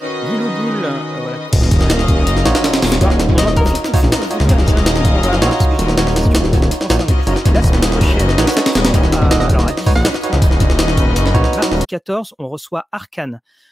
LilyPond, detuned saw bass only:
\new Staff \with { instrumentName = "Detuned saw bass" } { \clef bass \time 4/4 \key ees \minor \tempo 4 = 162 r1 | ees,,2 ges,,8 bes,,16 r8. ees,,8 | ees,,2 r8. bes,,16 r8. des,16 | ees,,2 ges,,8 bes,,16 r8. ees,,8 |
ees,,2 r8 bes,,16 r8. ges,,16 r16 | dis,,2 fis,,8 bes,,16 r8. dis,,8 | dis,,2 r8. bes,,16 r8. cis,16 | dis,,2 fis,,8 bes,,16 r8. dis,,8 | }